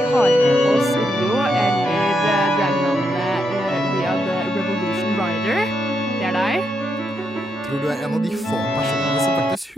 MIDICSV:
0, 0, Header, 1, 5, 480
1, 0, Start_track
1, 0, Key_signature, 3, "major"
1, 0, Tempo, 729927
1, 2663, Time_signature, 12, 3, 24, 8
1, 6283, End_track
2, 0, Start_track
2, 0, Title_t, "Violin"
2, 0, Program_c, 0, 40
2, 0, Note_on_c, 0, 90, 89
2, 491, Note_off_c, 0, 90, 0
2, 505, Note_on_c, 0, 86, 86
2, 1222, Note_on_c, 0, 83, 75
2, 1232, Note_off_c, 0, 86, 0
2, 1934, Note_off_c, 0, 83, 0
2, 1938, Note_on_c, 0, 83, 66
2, 1994, Note_on_c, 0, 85, 57
2, 2004, Note_off_c, 0, 83, 0
2, 2046, Note_on_c, 0, 83, 63
2, 2056, Note_off_c, 0, 85, 0
2, 2104, Note_on_c, 0, 85, 60
2, 2114, Note_off_c, 0, 83, 0
2, 2153, Note_on_c, 0, 83, 63
2, 2163, Note_off_c, 0, 85, 0
2, 2210, Note_on_c, 0, 85, 60
2, 2220, Note_off_c, 0, 83, 0
2, 2261, Note_on_c, 0, 83, 59
2, 2271, Note_off_c, 0, 85, 0
2, 2318, Note_on_c, 0, 85, 66
2, 2327, Note_off_c, 0, 83, 0
2, 2364, Note_on_c, 0, 83, 61
2, 2373, Note_off_c, 0, 85, 0
2, 2420, Note_on_c, 0, 85, 62
2, 2430, Note_off_c, 0, 83, 0
2, 2475, Note_on_c, 0, 83, 70
2, 2485, Note_off_c, 0, 85, 0
2, 2658, Note_off_c, 0, 83, 0
2, 2662, Note_on_c, 0, 81, 78
2, 5293, Note_off_c, 0, 81, 0
2, 5559, Note_on_c, 0, 81, 83
2, 5800, Note_on_c, 0, 78, 91
2, 5810, Note_off_c, 0, 81, 0
2, 6037, Note_on_c, 0, 80, 79
2, 6047, Note_off_c, 0, 78, 0
2, 6275, Note_off_c, 0, 80, 0
2, 6283, End_track
3, 0, Start_track
3, 0, Title_t, "Violin"
3, 0, Program_c, 1, 40
3, 33, Note_on_c, 1, 71, 80
3, 265, Note_off_c, 1, 71, 0
3, 271, Note_on_c, 1, 73, 90
3, 510, Note_on_c, 1, 74, 99
3, 520, Note_off_c, 1, 73, 0
3, 978, Note_off_c, 1, 74, 0
3, 982, Note_on_c, 1, 78, 71
3, 1217, Note_off_c, 1, 78, 0
3, 1222, Note_on_c, 1, 80, 91
3, 1690, Note_off_c, 1, 80, 0
3, 1701, Note_on_c, 1, 73, 82
3, 1939, Note_on_c, 1, 74, 87
3, 1949, Note_off_c, 1, 73, 0
3, 2420, Note_on_c, 1, 76, 85
3, 2430, Note_off_c, 1, 74, 0
3, 2659, Note_off_c, 1, 76, 0
3, 2663, Note_on_c, 1, 73, 77
3, 5293, Note_off_c, 1, 73, 0
3, 5559, Note_on_c, 1, 76, 91
3, 6283, Note_off_c, 1, 76, 0
3, 6283, End_track
4, 0, Start_track
4, 0, Title_t, "Viola"
4, 0, Program_c, 2, 41
4, 0, Note_on_c, 2, 59, 85
4, 492, Note_off_c, 2, 59, 0
4, 506, Note_on_c, 2, 62, 72
4, 631, Note_on_c, 2, 64, 74
4, 641, Note_off_c, 2, 62, 0
4, 748, Note_off_c, 2, 64, 0
4, 750, Note_on_c, 2, 66, 74
4, 865, Note_off_c, 2, 66, 0
4, 868, Note_on_c, 2, 62, 76
4, 984, Note_on_c, 2, 61, 71
4, 994, Note_off_c, 2, 62, 0
4, 1108, Note_on_c, 2, 62, 86
4, 1118, Note_off_c, 2, 61, 0
4, 1937, Note_off_c, 2, 62, 0
4, 1941, Note_on_c, 2, 64, 69
4, 2058, Note_off_c, 2, 64, 0
4, 2066, Note_on_c, 2, 66, 66
4, 2184, Note_on_c, 2, 64, 69
4, 2194, Note_off_c, 2, 66, 0
4, 2305, Note_on_c, 2, 62, 63
4, 2315, Note_off_c, 2, 64, 0
4, 2427, Note_on_c, 2, 61, 61
4, 2437, Note_off_c, 2, 62, 0
4, 2549, Note_on_c, 2, 59, 64
4, 2559, Note_off_c, 2, 61, 0
4, 2666, Note_off_c, 2, 59, 0
4, 2669, Note_on_c, 2, 61, 75
4, 3021, Note_off_c, 2, 61, 0
4, 3028, Note_on_c, 2, 62, 64
4, 3143, Note_off_c, 2, 62, 0
4, 3147, Note_on_c, 2, 64, 67
4, 3266, Note_on_c, 2, 66, 64
4, 3276, Note_off_c, 2, 64, 0
4, 3383, Note_off_c, 2, 66, 0
4, 3387, Note_on_c, 2, 64, 67
4, 3744, Note_off_c, 2, 64, 0
4, 3754, Note_on_c, 2, 62, 65
4, 3871, Note_on_c, 2, 61, 59
4, 3880, Note_off_c, 2, 62, 0
4, 3992, Note_on_c, 2, 59, 66
4, 4002, Note_off_c, 2, 61, 0
4, 4109, Note_off_c, 2, 59, 0
4, 4113, Note_on_c, 2, 61, 72
4, 4468, Note_off_c, 2, 61, 0
4, 4477, Note_on_c, 2, 62, 59
4, 4591, Note_off_c, 2, 62, 0
4, 4594, Note_on_c, 2, 64, 63
4, 4643, Note_off_c, 2, 64, 0
4, 4715, Note_on_c, 2, 66, 72
4, 4763, Note_off_c, 2, 66, 0
4, 4835, Note_on_c, 2, 64, 58
4, 4884, Note_off_c, 2, 64, 0
4, 4958, Note_on_c, 2, 62, 64
4, 5074, Note_on_c, 2, 61, 64
4, 5084, Note_off_c, 2, 62, 0
4, 5194, Note_on_c, 2, 59, 58
4, 5204, Note_off_c, 2, 61, 0
4, 5312, Note_off_c, 2, 59, 0
4, 5316, Note_on_c, 2, 57, 64
4, 5436, Note_off_c, 2, 57, 0
4, 5440, Note_on_c, 2, 56, 61
4, 5488, Note_off_c, 2, 56, 0
4, 5558, Note_on_c, 2, 61, 76
4, 6283, Note_off_c, 2, 61, 0
4, 6283, End_track
5, 0, Start_track
5, 0, Title_t, "Cello"
5, 0, Program_c, 3, 42
5, 33, Note_on_c, 3, 50, 82
5, 269, Note_on_c, 3, 49, 70
5, 279, Note_off_c, 3, 50, 0
5, 505, Note_on_c, 3, 47, 78
5, 515, Note_off_c, 3, 49, 0
5, 744, Note_off_c, 3, 47, 0
5, 747, Note_on_c, 3, 45, 78
5, 980, Note_off_c, 3, 45, 0
5, 985, Note_on_c, 3, 47, 75
5, 1223, Note_on_c, 3, 52, 70
5, 1233, Note_off_c, 3, 47, 0
5, 1463, Note_on_c, 3, 50, 71
5, 1473, Note_off_c, 3, 52, 0
5, 1704, Note_on_c, 3, 49, 67
5, 1714, Note_off_c, 3, 50, 0
5, 1939, Note_off_c, 3, 49, 0
5, 1943, Note_on_c, 3, 47, 67
5, 2177, Note_off_c, 3, 47, 0
5, 2186, Note_on_c, 3, 47, 66
5, 2419, Note_off_c, 3, 47, 0
5, 2422, Note_on_c, 3, 49, 64
5, 2664, Note_on_c, 3, 45, 67
5, 2674, Note_off_c, 3, 49, 0
5, 5320, Note_off_c, 3, 45, 0
5, 5561, Note_on_c, 3, 45, 68
5, 5680, Note_on_c, 3, 47, 71
5, 5690, Note_off_c, 3, 45, 0
5, 5798, Note_off_c, 3, 47, 0
5, 5802, Note_on_c, 3, 49, 70
5, 5850, Note_off_c, 3, 49, 0
5, 5920, Note_on_c, 3, 50, 69
5, 6033, Note_off_c, 3, 50, 0
5, 6037, Note_on_c, 3, 49, 59
5, 6085, Note_off_c, 3, 49, 0
5, 6157, Note_on_c, 3, 47, 72
5, 6205, Note_off_c, 3, 47, 0
5, 6283, End_track
0, 0, End_of_file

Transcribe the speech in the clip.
har med oss Rio, eller uh, dragnavnet Ria the Revolution Rider. Det er deg. Tror du er en av de få personene som faktisk